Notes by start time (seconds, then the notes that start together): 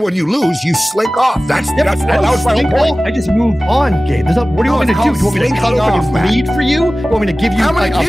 0.42 F#5
0.74 A5
1.05 B5
1.35 D2 D3
1.68 F#4 A5
2.00 D4 G5
2.32 F#3 F#5
2.64 A3 F#5
2.95 D4 E5
3.28 D2 D3 E5
3.60 F#4 F#5
3.92 D4 F#5
4.25 F#3 F#5
4.58 A3 A5
4.89 D4 B5
5.20 B1 B2
5.51 F#4 A5
5.83 D4 G5
6.16 F#3 F#5
6.48 B3 F#5
6.80 D4 E5
7.04 D5
7.12 B1 B2 E5
7.37 G5
7.43 F#4 F#5
7.76 D4 F#5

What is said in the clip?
when you lose, you slink off. That's yep. that's what that was my whole point. Off. I just move on, Gabe. There's not, what do you no, want me to do? Do you want me to come off, and me for you? Do you want me to give you How many like,